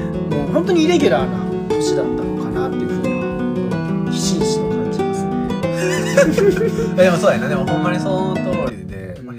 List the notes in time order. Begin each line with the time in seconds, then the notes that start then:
Already playing: E3 F#3 A3 C5
0.14 F#3
0.31 A3 B4
0.47 F#3
0.64 A3
0.82 F#3
1.00 A3 F#4
1.20 F#3
1.36 A3
1.52 F#3
1.70 D#3 A4
1.86 F#4
2.04 B3
2.22 F#3
2.37 B3
2.56 F#4
2.72 B3
2.89 F#3
3.03 B3 C5
3.21 F#4
3.39 B3
3.56 F#3
3.71 E3 B4
3.88 G3
4.06 B3
4.22 G3
4.40 B3 A4
4.55 G3
4.70 B3
4.85 G3
4.99 B3 G4
5.15 G3
5.31 B3
5.49 G3 B4
5.63 E3 C5
5.81 F#4
5.97 A3
6.13 F#3
6.30 A3
6.46 F#4
6.65 A3
6.82 F#3
7.01 A3 E5
7.16 F#4
7.34 A3
7.52 F#3
7.67 D#3 F#5
7.85 A3
8.00 B3
8.18 A3
8.35 B3 E5
8.52 A3 C5
8.67 B3